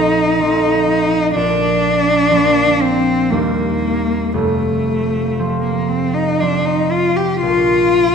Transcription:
Already playing: A#1 F3 A3 C4 D#4
0.39 F3 A3 C4
1.35 A#1 D4
2.31 F3 A#3 D4
2.82 C4
3.30 D#2 G3 A#3 C4
4.33 F1 F2 A3
5.39 F3 C4
5.63 A#3
5.89 C4
6.14 D#4
6.40 F3 C4 D4
6.66 D#4
6.91 F4
7.16 G4
7.42 A#1 F4

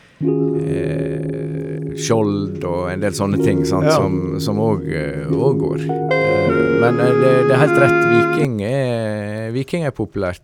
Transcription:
0.21 D#3 C#4 F4
0.26 F#4 G#4
3.32 D#3 C#4 F4
3.38 F#4 A#4
5.29 D#3 C#4 F4 F#4 G#4
5.89 A#4 F#5
6.09 G#4 C5 F5
6.29 F4 C#5
6.46 D#3 A#3 C#4 F4 F#4 G#4 A#4
6.88 G#4
7.67 F4
8.37 D#3 F4
8.41 A#3

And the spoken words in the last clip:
eh, Skjold og en del sånne ting sant, Ja. som- som òg går. Men det, det, er helt rett. Viking er, viking er, populært.